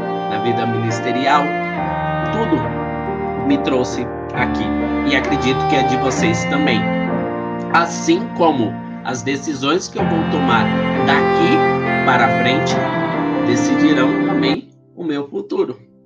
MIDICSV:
0, 0, Header, 1, 3, 480
1, 0, Start_track
1, 0, Key_signature, -2, "major"
1, 0, Tempo, 890208
1, 954, Tempo, 857143
1, 955, Time_signature, 3, 2, 24, 8
1, 2394, Tempo, 914634
1, 3354, Tempo, 955414
1, 5270, Key_signature, -1, "major"
1, 5754, Tempo, 874636
1, 7728, End_track
2, 0, Start_track
2, 0, Title_t, "Cello"
2, 0, Program_c, 0, 42
2, 0, Note_on_c, 0, 67, 68
2, 481, Note_on_c, 0, 65, 62
2, 489, Note_off_c, 0, 67, 0
2, 949, Note_on_c, 0, 63, 77
2, 957, Note_off_c, 0, 65, 0
2, 1444, Note_on_c, 0, 58, 73
2, 1452, Note_off_c, 0, 63, 0
2, 2158, Note_off_c, 0, 58, 0
2, 2389, Note_on_c, 0, 62, 78
2, 2878, Note_on_c, 0, 67, 90
2, 2886, Note_off_c, 0, 62, 0
2, 3357, Note_on_c, 0, 60, 83
2, 3365, Note_off_c, 0, 67, 0
2, 3831, Note_off_c, 0, 60, 0
2, 3841, Note_on_c, 0, 58, 67
2, 5013, Note_off_c, 0, 58, 0
2, 5267, Note_on_c, 0, 60, 97
2, 5766, Note_on_c, 0, 67, 102
2, 5774, Note_off_c, 0, 60, 0
2, 6253, Note_on_c, 0, 65, 81
2, 6261, Note_off_c, 0, 67, 0
2, 6714, Note_off_c, 0, 65, 0
2, 6717, Note_on_c, 0, 64, 89
2, 6955, Note_on_c, 0, 62, 107
2, 6963, Note_off_c, 0, 64, 0
2, 7689, Note_on_c, 0, 60, 87
2, 7698, Note_off_c, 0, 62, 0
2, 7728, Note_off_c, 0, 60, 0
2, 7728, End_track
3, 0, Start_track
3, 0, Title_t, "Grand piano"
3, 0, Program_c, 1, 0
3, 0, Control_c, 1, 64, 127
3, 0, Note_on_c, 1, 46, 43
3, 0, Note_on_c, 1, 53, 38
3, 0, Note_on_c, 1, 58, 31
3, 1, Note_on_c, 1, 62, 33
3, 147, Note_off_c, 1, 53, 0
3, 223, Note_off_c, 1, 58, 0
3, 224, Note_off_c, 1, 62, 0
3, 246, Note_on_c, 1, 58, 39
3, 476, Note_off_c, 1, 58, 0
3, 484, Note_on_c, 1, 58, 34
3, 488, Note_on_c, 1, 62, 37
3, 699, Note_off_c, 1, 58, 0
3, 701, Note_off_c, 1, 62, 0
3, 719, Note_on_c, 1, 53, 37
3, 934, Note_off_c, 1, 46, 0
3, 954, Note_off_c, 1, 53, 0
3, 954, Note_on_c, 1, 39, 53
3, 962, Control_c, 1, 64, 0
3, 1048, Control_c, 1, 64, 127
3, 1205, Note_on_c, 1, 46, 41
3, 1436, Note_on_c, 1, 58, 39
3, 1437, Note_on_c, 1, 62, 39
3, 1587, Note_off_c, 1, 46, 0
3, 1657, Note_off_c, 1, 58, 0
3, 1657, Note_off_c, 1, 62, 0
3, 1682, Note_on_c, 1, 55, 41
3, 1923, Note_on_c, 1, 58, 37
3, 1924, Note_on_c, 1, 62, 42
3, 2062, Note_off_c, 1, 55, 0
3, 2134, Note_off_c, 1, 58, 0
3, 2135, Note_off_c, 1, 62, 0
3, 2158, Note_on_c, 1, 46, 42
3, 2373, Note_off_c, 1, 39, 0
3, 2392, Note_on_c, 1, 38, 59
3, 2397, Note_off_c, 1, 46, 0
3, 2406, Control_c, 1, 64, 0
3, 2491, Control_c, 1, 64, 127
3, 2637, Note_on_c, 1, 58, 44
3, 2638, Note_on_c, 1, 62, 51
3, 2862, Note_off_c, 1, 58, 0
3, 2863, Note_off_c, 1, 62, 0
3, 2867, Note_off_c, 1, 38, 0
3, 2880, Note_on_c, 1, 39, 51
3, 2891, Control_c, 1, 64, 0
3, 2973, Control_c, 1, 64, 127
3, 3112, Note_on_c, 1, 58, 40
3, 3114, Note_on_c, 1, 62, 46
3, 3331, Note_off_c, 1, 58, 0
3, 3332, Note_off_c, 1, 62, 0
3, 3340, Note_off_c, 1, 39, 0
3, 3351, Note_on_c, 1, 41, 49
3, 3364, Control_c, 1, 64, 0
3, 3438, Control_c, 1, 64, 127
3, 3589, Note_on_c, 1, 57, 35
3, 3594, Note_on_c, 1, 60, 42
3, 3805, Note_on_c, 1, 46, 48
3, 3810, Note_off_c, 1, 57, 0
3, 3812, Note_off_c, 1, 60, 0
3, 3812, Note_on_c, 1, 53, 38
3, 3814, Note_off_c, 1, 41, 0
3, 3818, Note_on_c, 1, 58, 39
3, 3822, Note_on_c, 1, 62, 38
3, 3841, Control_c, 1, 64, 0
3, 3927, Control_c, 1, 64, 127
3, 5237, Note_off_c, 1, 46, 0
3, 5241, Note_off_c, 1, 53, 0
3, 5243, Note_off_c, 1, 58, 0
3, 5245, Note_off_c, 1, 62, 0
3, 5269, Note_on_c, 1, 29, 59
3, 5273, Note_on_c, 1, 41, 66
3, 5279, Control_c, 1, 64, 0
3, 5362, Control_c, 1, 64, 127
3, 5392, Note_on_c, 1, 53, 46
3, 5518, Note_on_c, 1, 57, 54
3, 5588, Note_off_c, 1, 53, 0
3, 5646, Note_on_c, 1, 60, 51
3, 5710, Note_off_c, 1, 57, 0
3, 5763, Note_on_c, 1, 57, 47
3, 5835, Note_off_c, 1, 60, 0
3, 5882, Note_on_c, 1, 53, 53
3, 5956, Note_off_c, 1, 57, 0
3, 6004, Note_on_c, 1, 48, 52
3, 6073, Note_off_c, 1, 53, 0
3, 6132, Note_on_c, 1, 53, 53
3, 6192, Note_off_c, 1, 48, 0
3, 6248, Note_on_c, 1, 57, 49
3, 6316, Note_off_c, 1, 53, 0
3, 6365, Note_on_c, 1, 60, 44
3, 6434, Note_off_c, 1, 57, 0
3, 6485, Note_on_c, 1, 53, 41
3, 6552, Note_off_c, 1, 60, 0
3, 6604, Note_on_c, 1, 48, 49
3, 6672, Note_off_c, 1, 53, 0
3, 6693, Note_off_c, 1, 29, 0
3, 6695, Note_off_c, 1, 41, 0
3, 6718, Note_on_c, 1, 31, 61
3, 6719, Note_off_c, 1, 48, 0
3, 6723, Note_on_c, 1, 43, 60
3, 6724, Control_c, 1, 64, 0
3, 6806, Control_c, 1, 64, 127
3, 6844, Note_on_c, 1, 52, 46
3, 6957, Note_on_c, 1, 58, 50
3, 7031, Note_off_c, 1, 52, 0
3, 7074, Note_on_c, 1, 60, 50
3, 7148, Note_off_c, 1, 58, 0
3, 7190, Note_on_c, 1, 58, 47
3, 7268, Note_off_c, 1, 60, 0
3, 7314, Note_on_c, 1, 52, 44
3, 7386, Note_off_c, 1, 58, 0
3, 7434, Note_on_c, 1, 55, 44
3, 7508, Note_off_c, 1, 52, 0
3, 7551, Note_on_c, 1, 52, 48
3, 7627, Note_off_c, 1, 55, 0
3, 7676, Note_on_c, 1, 58, 50
3, 7728, Note_off_c, 1, 31, 0
3, 7728, Note_off_c, 1, 43, 0
3, 7728, Note_off_c, 1, 52, 0
3, 7728, Note_off_c, 1, 58, 0
3, 7728, End_track
0, 0, End_of_file